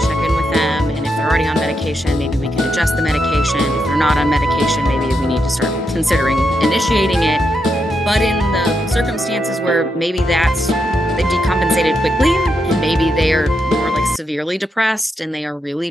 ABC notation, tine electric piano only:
X:1
M:4/4
L:1/16
Q:1/4=118
K:E
V:1 name="Tine electric piano"
[CEAe]2 z [CEAe]2 z [CEAe]2 z [CEAe]2 z [CEAe]2 z2 | [B,EGe]2 z [B,EGe]2 z [B,EGe]2 z [B,EGe]2 z [B,EGc]2 z2 | [B,EGe]2 z [B,EGe]2 z [B,EGd]2 z [B,EGe]2 z [B,EGe]2 z2 | [CEAe]2 z [CEAe]2 z [CEAe]2 z [CEAe]2 z [CEAe]2 z2 |
[B,EGe]2 z [B,EGe]2 z [B,EGe]2 z [=C=G_Be]2 z [CGB=c]2 z2 | [K:F] [FAc]2 z [FAc]2 z [FAd]2 z [FAd]2 z [FAc]2 z2 | [FAc]2 z [FAc]2 z [FAc]2 z [FAc]2 z [FAd]2 z2 |]
V:2 name="Tine electric piano" clef=bass
A,,6 z8 z2 | E,6 z8 z2 | E,6 z8 z2 | A,,6 z8 z2 |
E,6 z2 =C,6 z2 | [K:F] z16 | z16 |]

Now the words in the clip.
check in with them. And if they're already on medication, maybe we can adjust the medication. If they're not on medication, maybe we need to start considering initiating it. But in the circumstances where maybe that's they've decompensated quickly and maybe they are more like severely depressed and they are really